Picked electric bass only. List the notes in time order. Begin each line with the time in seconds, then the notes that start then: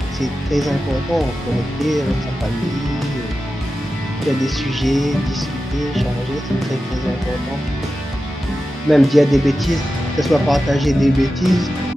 0.01 F#1
0.30 F#1
0.60 F#1
0.91 F#1
1.21 F#1
1.51 F#1
1.80 E2
2.11 B1
2.41 A1
2.70 A1
3.00 A1
3.31 A1
3.61 A1
3.90 A1
4.20 G2
4.52 A1
4.81 B1
5.10 B1
5.41 B1
5.71 B1
6.01 B1
6.31 B1
6.62 A2
6.92 C#2
7.22 D2
7.52 D2
7.82 D2
8.13 D2
8.43 D2
8.73 D2
9.03 B2
9.34 F#2
9.64 E1
9.93 E1
10.24 E1
10.84 E1
11.15 E1
11.45 E1
11.75 E1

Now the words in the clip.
c'est très important. Connecter avec sa famille, tu as des sujets, discuter, échanger, c'est très très important. Même dire des bêtises, que ce soit partager des bêtises